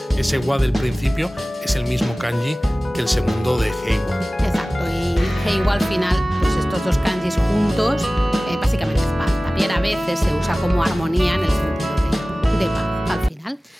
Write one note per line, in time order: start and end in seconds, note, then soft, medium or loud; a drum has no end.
0.00 0.39 G#4 medium
0.00 0.13 A4 medium
0.00 0.13 B4 loud
0.00 0.13 C#5 medium
0.10 0.35 E1 medium
0.10 2.59 F#3 medium
0.10 2.60 G#3 medium
0.10 2.60 D4 medium
0.10 kick loud
0.10 closed hi-hat medium
0.10 muted conga soft
0.10 low conga medium
0.28 snare soft
0.28 closed hi-hat soft
0.42 closed hi-hat medium
0.42 high conga medium
0.59 1.08 G#1 loud
0.59 kick loud
0.59 closed hi-hat medium
0.75 snare loud
0.91 closed hi-hat medium
0.91 high conga medium
1.05 1.38 E5 medium
1.05 kick loud
1.05 closed hi-hat medium
1.05 high conga medium
1.23 closed hi-hat soft
1.37 2.35 D5 medium
1.37 closed hi-hat medium
1.37 low conga medium
1.54 closed hi-hat soft
1.68 muted fingered electric bass stroke soft
1.68 kick medium
1.68 closed hi-hat medium
1.68 high conga medium
1.86 1.98 B1 medium
1.86 closed hi-hat medium
2.00 snare loud
2.00 muted conga soft
2.00 high conga soft
2.17 closed hi-hat soft
2.17 high conga medium
2.32 2.61 B4 medium
2.32 open hi-hat medium
2.32 muted conga soft
2.49 closed hi-hat medium
2.63 2.88 C#2 loud
2.63 3.06 F3 medium
2.63 3.07 G#3 soft
2.63 3.07 B3 medium
2.63 2.85 G#4 medium
2.63 kick loud
2.63 closed hi-hat medium
2.63 muted conga soft
2.63 low conga medium
2.81 3.07 B4 medium
2.81 closed hi-hat soft
2.95 closed hi-hat medium
2.95 muted conga soft
2.95 high conga medium
3.06 3.28 F#4 medium
3.12 3.61 F2 medium
3.12 kick medium
3.12 closed hi-hat medium
3.27 3.37 G#4 medium
3.27 snare loud
3.27 muted conga soft
3.44 closed hi-hat medium
3.44 high conga medium
3.48 3.70 A4 medium
3.58 kick medium
3.58 closed hi-hat medium
3.58 muted conga soft
3.58 high conga medium
3.58 low conga medium
3.70 3.91 B4 medium
3.76 closed hi-hat soft
3.89 4.03 G#2 medium
3.89 4.12 C#5 loud
3.89 kick loud
3.89 closed hi-hat medium
3.89 muted conga soft
3.89 low conga medium
4.07 4.19 F#2 medium
4.07 closed hi-hat soft
4.11 4.21 F5 loud
4.20 closed hi-hat medium
4.20 muted conga soft
4.20 high conga medium
4.33 4.54 G#5 loud
4.39 4.51 F2 medium
4.39 kick loud
4.39 closed hi-hat medium
4.53 4.63 F#5 medium
4.53 snare loud
4.53 muted conga soft
4.53 high conga soft
4.70 4.82 C#2 medium
4.70 closed hi-hat soft
4.70 high conga medium
4.75 5.04 F5 loud
4.85 4.99 F#1 medium
4.85 open hi-hat medium
5.02 5.14 F1 medium
5.02 closed hi-hat medium
5.15 5.93 F#1 loud
5.15 6.10 G#2 medium
5.15 6.40 E3 medium
5.15 6.09 E3 medium
5.15 6.41 F#3 medium
5.15 6.40 G#3 medium
5.15 6.10 B3 medium
5.15 6.41 B3 medium
5.15 6.41 F#4 medium
5.15 kick loud
5.15 crash loud
5.15 muted conga soft
5.15 low conga medium
5.48 closed hi-hat medium
5.48 muted conga soft
5.48 high conga medium
5.65 kick loud
5.80 6.14 E4 loud
5.80 snare loud
5.80 closed hi-hat loud
5.97 high conga medium
6.10 6.25 C#2 medium
6.10 6.43 F#4 loud
6.10 kick loud
6.10 closed hi-hat medium
6.10 muted conga soft
6.10 high conga medium
6.29 6.40 F#2 loud
6.29 snare soft
6.42 6.67 D2 loud
6.42 7.05 A2 medium
6.42 7.05 C#3 medium
6.42 7.37 D3 medium
6.42 7.36 F#3 medium
6.42 7.05 F#3 medium
6.42 7.36 A3 medium
6.42 7.37 C#4 medium
6.42 7.05 C#4 medium
6.42 7.38 E4 medium
6.42 6.78 F#4 loud
6.42 kick loud
6.42 closed hi-hat medium
6.42 muted conga soft
6.42 low conga medium
6.74 7.73 E4 loud
6.74 muted fingered electric bass stroke soft
6.74 closed hi-hat medium
6.74 high conga medium
6.91 7.04 C#2 medium
6.91 kick loud
6.91 closed hi-hat medium
7.06 snare loud
7.06 closed hi-hat loud
7.06 muted conga soft
7.24 high conga medium
7.36 8.25 A1 loud
7.36 8.62 A2 medium
7.36 8.62 C#3 medium
7.36 8.92 E3 medium
7.36 8.92 F#3 medium
7.36 8.62 F#3 medium
7.36 8.93 A3 medium
7.36 8.62 C#4 medium
7.36 8.93 C#4 medium
7.36 8.93 F#4 medium
7.36 kick loud
7.36 open hi-hat medium
7.69 8.02 C#4 loud
7.69 closed hi-hat medium
7.69 muted conga soft
7.69 low conga medium
8.01 8.68 B3 loud
8.01 closed hi-hat medium
8.01 muted conga soft
8.01 high conga medium
8.17 kick medium
8.33 snare loud
8.33 closed hi-hat loud
8.50 high conga medium
8.63 8.78 A1 medium
8.63 8.97 C#4 loud
8.63 kick loud
8.63 closed hi-hat medium
8.63 high conga medium
8.82 8.93 A2 loud
8.82 snare soft
8.94 9.20 E1 loud
8.94 9.89 B2 medium
8.94 10.19 D3 medium
8.94 10.19 E3 medium
8.94 9.89 E3 medium
8.94 10.20 A3 medium
8.94 9.89 A3 medium
8.94 10.20 B3 medium
8.94 9.89 E4 medium
8.94 10.21 E4 medium
8.94 kick loud
8.94 closed hi-hat loud
8.94 muted conga soft
8.94 low conga medium
8.98 9.56 D4 medium
9.27 muted fingered electric bass stroke soft
9.27 kick medium
9.27 closed hi-hat medium
9.27 high conga medium
9.46 9.56 E1 medium
9.59 9.89 C#4 loud
9.59 snare loud
9.59 closed hi-hat loud
9.59 muted conga soft
9.76 kick medium
9.76 high conga medium
9.90 10.21 E4 loud
9.90 open hi-hat medium
10.20 10.99 F#1 loud
10.20 11.45 B2 medium
10.20 11.15 E3 medium
10.20 11.46 F#3 medium
10.20 11.15 A3 medium
10.20 11.46 A3 medium
10.20 11.15 C#4 medium
10.20 10.30 D#4 medium
10.20 10.58 E4 loud
10.20 11.46 G#4 medium
10.20 11.15 A4 medium
10.20 kick loud
10.20 closed hi-hat medium
10.20 muted conga soft
10.20 low conga medium
10.30 11.48 E4 medium
10.40 snare soft
10.53 10.92 C#4 loud
10.53 closed hi-hat medium
10.53 muted conga soft
10.53 high conga medium
10.70 kick loud
10.85 snare loud
10.85 closed hi-hat loud
10.85 muted conga soft
11.03 high conga medium
11.16 11.30 C#2 loud
11.16 11.78 D4 loud
11.16 kick medium
11.16 closed hi-hat medium
11.16 muted conga soft
11.16 high conga medium
11.35 11.46 F#2 loud
11.48 11.73 D2 loud
11.48 12.43 D3 medium
11.48 12.11 E3 medium
11.48 12.41 F#3 medium
11.48 12.42 A3 medium
11.48 12.11 C#4 medium
11.48 12.44 E4 medium
11.48 12.11 G#4 medium
11.48 12.44 C#5 medium
11.48 12.11 C#5 medium
11.48 kick loud
11.48 closed hi-hat medium
11.48 muted conga soft
11.48 low conga medium
11.80 12.15 E4 loud
11.80 muted fingered electric bass stroke soft
11.80 closed hi-hat medium
11.80 muted conga soft
11.80 high conga medium
11.97 12.09 C#2 medium
11.97 kick loud
11.97 closed hi-hat medium
12.12 12.44 D4 medium
12.12 snare loud
12.12 closed hi-hat loud
12.12 muted conga soft
12.29 high conga medium
12.42 13.29 A1 loud
12.42 13.29 C#3 medium
12.42 13.29 E3 medium
12.42 13.29 F#3 medium
12.42 13.29 A3 medium
12.42 13.29 C#4 medium
12.42 13.11 E4 loud
12.42 13.29 F#4 medium
12.42 kick loud
12.42 open hi-hat medium
12.42 muted conga soft
12.75 closed hi-hat medium
12.75 muted conga soft
12.75 low conga medium
13.06 13.29 F#4 loud
13.06 closed hi-hat medium
13.06 high conga medium
13.23 kick medium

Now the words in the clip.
Ese wa del principio es el mismo kanji que el segundo de heiwa. Exacto, y Heiwa al final, pues estos dos kanjis juntos, eh, básicamente es paz. También a veces se usa como armonía en el sentido de, de paz al final.